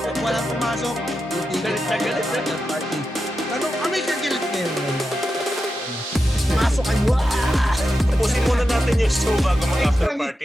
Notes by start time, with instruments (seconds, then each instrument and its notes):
Already playing: string section C2 C3 G3 D#4, grand piano D#3 G3 C4 G4, supersaw synth D#4 G4 C5 D#5 A#5, riser
0.04 soft synth lead D#5, closed hi-hat
0.15 grand piano D#3 G3 C4 G4, supersaw synth D#4 G4 C5 D#5 F5, soft synth lead D#5, snare, closed hi-hat
0.27 soft synth lead C5, closed hi-hat
0.38 soft synth lead D#5, open hi-hat
0.50 closed hi-hat
0.61 grand piano D#3 G3 C4 G4, supersaw synth D#4 G4 C5 D#5 G5, snare, closed hi-hat
0.73 closed hi-hat
0.85 open hi-hat
0.95 grand piano D#3 G3 C4 G4, supersaw synth D#4 G4 C5 D#5 G5, soft synth lead F5, closed hi-hat
1.08 snare, closed hi-hat
1.19 closed hi-hat
1.31 supersaw synth D#4 G4 C5 D#5 F5, open hi-hat
1.42 closed hi-hat
1.54 snare, closed hi-hat
1.65 supersaw synth D#4 G4 C5 D#5 A#5, closed hi-hat
1.77 soft synth lead A#5, open hi-hat
1.88 soft synth lead F5, closed hi-hat
1.99 grand piano D#3 G3 C4 G4, supersaw synth D#4 G4 C5 D#5 F5, soft synth lead F5, snare, closed hi-hat
2.11 soft synth lead D#5, closed hi-hat
2.23 open hi-hat
2.35 closed hi-hat
2.46 string section F2 G#3 G4, grand piano F3 G#3 C4 G4, supersaw synth G4 G#4 C5 F5 G5, snare, closed hi-hat
2.58 closed hi-hat
2.69 snare, open hi-hat
2.80 grand piano F3 G#3 C4 G4, supersaw synth G4 G#4 C5 F5 G5, closed hi-hat
2.92 snare, closed hi-hat
3.04 closed hi-hat
3.15 supersaw synth G4 G#4 C5 F5 G5, snare, open hi-hat
3.27 closed hi-hat
3.38 grand piano F3 G#3 C4 G4, supersaw synth G4 G#4 C5 F5 G5, snare, closed hi-hat
3.50 closed hi-hat
3.61 snare, open hi-hat
3.72 grand piano F3 G#3 C4 G4, supersaw synth G4 G#4 C5 F5 G5, soft synth lead D#5, closed hi-hat
3.84 soft synth lead D#5, snare, closed hi-hat
3.96 soft synth lead C5, closed hi-hat
4.08 supersaw synth G4 G#4 C5 F5 G5, soft synth lead D#5, snare, open hi-hat
4.19 closed hi-hat
4.30 grand piano F3 G#3 C4 G4, supersaw synth G4 G#4 C5 F5 G5, snare, closed hi-hat
4.42 soft synth lead F5, snare, closed hi-hat
4.54 snare, open hi-hat
4.64 grand piano F3 G#3 C4 G4, supersaw synth G4 G#4 C5 F5 G5, snare, closed hi-hat
4.76 grand piano F3 G#3 C4 G4, supersaw synth G4 G#4 C5 F5 G5, snare, closed hi-hat
4.88 snare, closed hi-hat
5.00 snare, open hi-hat
5.10 grand piano F3 G#3 C4 G4, supersaw synth G4 G#4 C5 F5 G5, soft synth lead F5, snare, closed hi-hat
5.22 grand piano F3 G#3 C4 G4, supersaw synth G4 G#4 C5 F5 G5, soft synth lead F5, snare, closed hi-hat
5.29 snare
5.35 soft synth lead F5, snare, closed hi-hat
5.40 snare
5.45 grand piano F3 G#3 C4 G4, supersaw synth G4 G#4 C5 F5 G5, soft synth lead F5, snare, open hi-hat
5.52 snare
5.58 snare, closed hi-hat
5.63 snare
6.15 detuned saw bass C2, string section C3 C4 D#4 G4, supersaw synth D#4 G4 C5 D#5 G5, kick, closed hi-hat, crash, sub drop, shaker
6.27 closed hi-hat, shaker
6.38 open hi-hat, ride, shaker
6.50 detuned saw bass C2, supersaw synth D#4 G4 C5 D#5 G5, closed hi-hat, shaker
6.61 kick, snare, closed hi-hat, shaker
6.73 closed hi-hat, shaker
6.85 detuned saw bass C2, supersaw synth D#4 G4 C5 D#5 F5, open hi-hat, ride, shaker
6.96 closed hi-hat, shaker
7.08 kick, closed hi-hat, shaker
7.19 detuned saw bass C2, supersaw synth D#4 G4 C5 D#5 A#5, closed hi-hat, shaker
7.31 open hi-hat, ride, shaker
7.42 detuned saw bass C2, supersaw synth D#4 G4 C5 D#5 G5, closed hi-hat, shaker
7.54 kick, snare, closed hi-hat, shaker
7.65 detuned saw bass C2, supersaw synth D#4 G4 C5 D#5 G5, closed hi-hat, shaker
7.77 detuned saw bass C2, supersaw synth D#4 G4 C5 D#5 F5, open hi-hat, ride, shaker
7.88 closed hi-hat, shaker
8.00 detuned saw bass C2, supersaw synth D#4 G4 C5 D#5 G5, kick, closed hi-hat, shaker
8.12 closed hi-hat, shaker
8.23 open hi-hat, ride, shaker
8.35 detuned saw bass C2, supersaw synth D#4 G4 C5 D#5 G5, closed hi-hat, shaker
8.46 kick, snare, closed hi-hat, shaker
8.58 closed hi-hat, shaker
8.69 detuned saw bass C2, supersaw synth D#4 G4 C5 D#5 F5, snare, open hi-hat, ride, shaker
8.81 closed hi-hat, shaker
8.92 kick, closed hi-hat, shaker
9.04 detuned saw bass C2, supersaw synth D#4 G4 C5 D#5 A#5, closed hi-hat, shaker
9.15 open hi-hat, ride, shaker
9.27 detuned saw bass C2, supersaw synth D#4 G4 C5 D#5 G5, closed hi-hat, shaker
9.38 kick, snare, closed hi-hat, shaker
9.50 detuned saw bass C2, supersaw synth D#4 G4 C5 D#5 G5, closed hi-hat, shaker
9.62 detuned saw bass C2, supersaw synth D#4 G4 C5 D#5 F5, open hi-hat, ride, shaker
9.73 closed hi-hat, shaker
9.85 detuned saw bass F2, string section F3 G#4, supersaw synth G4 G#4 C5 F5 G5, kick, closed hi-hat, shaker
9.96 closed hi-hat, shaker